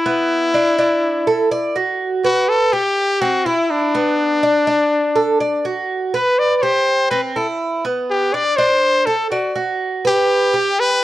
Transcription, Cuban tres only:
0, 0, Header, 1, 2, 480
1, 0, Start_track
1, 0, Key_signature, 1, "major"
1, 0, Tempo, 487409
1, 53, Time_signature, 4, 2, 24, 8
1, 10862, End_track
2, 0, Start_track
2, 0, Title_t, "Cuban tres"
2, 0, Program_c, 0, 25
2, 56, Note_on_c, 0, 59, 82
2, 519, Note_off_c, 0, 59, 0
2, 534, Note_on_c, 0, 62, 76
2, 762, Note_off_c, 0, 62, 0
2, 773, Note_on_c, 0, 62, 80
2, 1237, Note_off_c, 0, 62, 0
2, 1252, Note_on_c, 0, 69, 81
2, 1484, Note_off_c, 0, 69, 0
2, 1491, Note_on_c, 0, 74, 80
2, 1723, Note_off_c, 0, 74, 0
2, 1730, Note_on_c, 0, 66, 76
2, 2195, Note_off_c, 0, 66, 0
2, 2209, Note_on_c, 0, 71, 81
2, 2674, Note_off_c, 0, 71, 0
2, 2688, Note_on_c, 0, 67, 76
2, 3154, Note_off_c, 0, 67, 0
2, 3166, Note_on_c, 0, 60, 98
2, 3400, Note_off_c, 0, 60, 0
2, 3408, Note_on_c, 0, 64, 80
2, 3874, Note_off_c, 0, 64, 0
2, 3887, Note_on_c, 0, 59, 81
2, 4353, Note_off_c, 0, 59, 0
2, 4363, Note_on_c, 0, 62, 76
2, 4588, Note_off_c, 0, 62, 0
2, 4600, Note_on_c, 0, 62, 85
2, 5070, Note_off_c, 0, 62, 0
2, 5077, Note_on_c, 0, 69, 78
2, 5316, Note_off_c, 0, 69, 0
2, 5321, Note_on_c, 0, 74, 77
2, 5558, Note_off_c, 0, 74, 0
2, 5563, Note_on_c, 0, 66, 65
2, 6032, Note_off_c, 0, 66, 0
2, 6046, Note_on_c, 0, 71, 77
2, 6514, Note_off_c, 0, 71, 0
2, 6526, Note_on_c, 0, 67, 73
2, 6995, Note_off_c, 0, 67, 0
2, 7003, Note_on_c, 0, 60, 90
2, 7240, Note_off_c, 0, 60, 0
2, 7250, Note_on_c, 0, 64, 75
2, 7717, Note_off_c, 0, 64, 0
2, 7728, Note_on_c, 0, 59, 76
2, 8197, Note_off_c, 0, 59, 0
2, 8213, Note_on_c, 0, 62, 76
2, 8441, Note_off_c, 0, 62, 0
2, 8452, Note_on_c, 0, 62, 87
2, 8919, Note_off_c, 0, 62, 0
2, 8930, Note_on_c, 0, 69, 80
2, 9165, Note_off_c, 0, 69, 0
2, 9174, Note_on_c, 0, 74, 81
2, 9408, Note_off_c, 0, 74, 0
2, 9409, Note_on_c, 0, 66, 68
2, 9878, Note_off_c, 0, 66, 0
2, 9895, Note_on_c, 0, 71, 75
2, 10361, Note_off_c, 0, 71, 0
2, 10377, Note_on_c, 0, 67, 79
2, 10843, Note_off_c, 0, 67, 0
2, 10862, End_track
0, 0, End_of_file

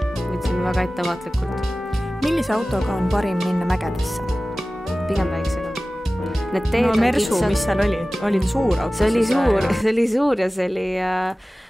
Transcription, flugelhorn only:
0, 0, Header, 1, 2, 480
1, 0, Start_track
1, 0, Tempo, 589971
1, 371, Time_signature, 4, 2, 24, 8
1, 7985, End_track
2, 0, Start_track
2, 0, Title_t, "Flugelhorn"
2, 0, Program_c, 0, 56
2, 0, Note_on_c, 0, 74, 96
2, 141, Note_on_c, 0, 71, 81
2, 153, Note_off_c, 0, 74, 0
2, 376, Note_off_c, 0, 71, 0
2, 387, Note_on_c, 0, 71, 93
2, 854, Note_on_c, 0, 69, 72
2, 866, Note_off_c, 0, 71, 0
2, 1092, Note_off_c, 0, 69, 0
2, 1102, Note_on_c, 0, 67, 83
2, 1783, Note_off_c, 0, 67, 0
2, 1815, Note_on_c, 0, 72, 98
2, 2011, Note_on_c, 0, 74, 74
2, 2024, Note_off_c, 0, 72, 0
2, 2085, Note_on_c, 0, 72, 76
2, 2097, Note_off_c, 0, 74, 0
2, 2161, Note_on_c, 0, 71, 77
2, 2173, Note_off_c, 0, 72, 0
2, 2232, Note_on_c, 0, 72, 63
2, 2244, Note_off_c, 0, 71, 0
2, 2273, Note_on_c, 0, 71, 89
2, 2286, Note_off_c, 0, 72, 0
2, 2409, Note_on_c, 0, 69, 96
2, 2421, Note_off_c, 0, 71, 0
2, 3237, Note_off_c, 0, 69, 0
2, 3242, Note_on_c, 0, 71, 84
2, 3709, Note_on_c, 0, 66, 90
2, 3721, Note_off_c, 0, 71, 0
2, 3963, Note_on_c, 0, 75, 93
2, 3975, Note_off_c, 0, 66, 0
2, 4205, Note_on_c, 0, 73, 99
2, 4217, Note_off_c, 0, 75, 0
2, 4683, Note_on_c, 0, 71, 80
2, 4695, Note_off_c, 0, 73, 0
2, 4930, Note_on_c, 0, 70, 76
2, 4942, Note_off_c, 0, 71, 0
2, 5166, Note_off_c, 0, 70, 0
2, 5171, Note_on_c, 0, 68, 88
2, 5618, Note_off_c, 0, 68, 0
2, 5663, Note_on_c, 0, 68, 81
2, 5879, Note_off_c, 0, 68, 0
2, 6134, Note_on_c, 0, 74, 103
2, 6612, Note_on_c, 0, 72, 80
2, 6624, Note_off_c, 0, 74, 0
2, 6853, Note_on_c, 0, 70, 79
2, 6866, Note_off_c, 0, 72, 0
2, 7091, Note_on_c, 0, 69, 82
2, 7104, Note_off_c, 0, 70, 0
2, 7571, Note_on_c, 0, 74, 100
2, 7583, Note_off_c, 0, 69, 0
2, 7817, Note_on_c, 0, 72, 90
2, 7830, Note_off_c, 0, 74, 0
2, 7985, Note_off_c, 0, 72, 0
2, 7985, End_track
0, 0, End_of_file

